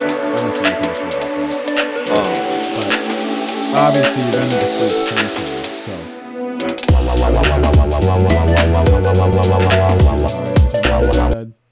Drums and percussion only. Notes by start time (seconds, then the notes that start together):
0.09 closed hi-hat, shaker
0.37 closed hi-hat, shaker
0.55 closed hi-hat, shaker
0.65 clap, shaker
0.83 snare, closed hi-hat, shaker
0.94 shaker
1.11 closed hi-hat, shaker
1.21 closed hi-hat, shaker
1.51 shaker
1.68 closed hi-hat, shaker
1.78 clap, closed hi-hat, shaker
1.97 shaker
2.07 closed hi-hat, shaker
2.15 closed hi-hat
2.24 closed hi-hat, shaker
2.35 closed hi-hat, shaker
2.63 closed hi-hat, shaker
2.81 closed hi-hat, shaker
2.92 clap, shaker
3.09 snare, closed hi-hat, shaker
3.20 shaker
3.38 shaker
3.48 closed hi-hat, shaker
3.77 snare, shaker
3.94 closed hi-hat, shaker
4.04 clap, snare, closed hi-hat, shaker
4.22 shaker
4.32 closed hi-hat, shaker
4.42 closed hi-hat
4.50 closed hi-hat, shaker
4.61 closed hi-hat, shaker
4.79 shaker
4.90 closed hi-hat, shaker
5.07 clap, closed hi-hat, shaker
5.18 clap, shaker
5.36 snare, closed hi-hat, shaker
5.46 closed hi-hat, shaker
5.64 closed hi-hat, shaker
6.60 closed hi-hat
6.69 closed hi-hat
6.78 closed hi-hat
6.83 closed hi-hat
6.88 kick, crash, shaker
7.06 open hi-hat
7.17 open hi-hat, shaker
7.35 open hi-hat, shaker
7.45 clap, open hi-hat, shaker
7.63 snare, open hi-hat, shaker
7.73 kick, open hi-hat, shaker
7.91 open hi-hat, shaker
8.01 open hi-hat, shaker
8.20 open hi-hat
8.29 snare, open hi-hat, shaker
8.48 open hi-hat, shaker
8.57 clap, snare, open hi-hat, shaker
8.76 open hi-hat, shaker
8.86 kick, open hi-hat, shaker
9.04 open hi-hat, shaker
9.15 open hi-hat, shaker
9.33 open hi-hat
9.43 open hi-hat, shaker
9.61 clap, open hi-hat, shaker
9.71 clap, open hi-hat, shaker
9.89 snare, open hi-hat, shaker
9.99 kick, open hi-hat, shaker
10.18 open hi-hat, shaker
10.28 open hi-hat, shaker
10.46 open hi-hat
10.56 kick, open hi-hat, shaker
10.74 open hi-hat, shaker
10.84 clap, open hi-hat, shaker
11.03 open hi-hat, shaker
11.13 open hi-hat, shaker